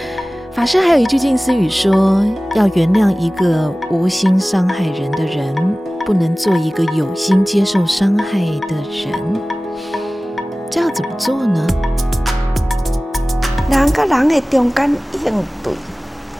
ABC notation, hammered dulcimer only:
X:1
M:4/4
L:1/16
Q:1/4=103
K:E
V:1 name="Hammered dulcimer"
[E,F,B,FB]2 F2 F,2 B,2 E,2 F2 F,2 B2 | E,2 F2 F,2 B,2 E,2 F2 F,2 G2 | E,2 F2 F,2 B,2 E,2 F2 F,2 G2 | E,2 G2 G,2 B,2 E,2 G2 G,2 c2 |
E,2 G2 G,2 B,2 E,2 F G G,2 c2 | E,2 B,2 F,2 F2 E,2 B,2 F,2 F2 |]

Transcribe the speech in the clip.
法师还有一句静思语说：“要原谅一个无心伤害人的人，不能做一个有心接受伤害的人。”这要怎么做呢？人跟人的中间应对，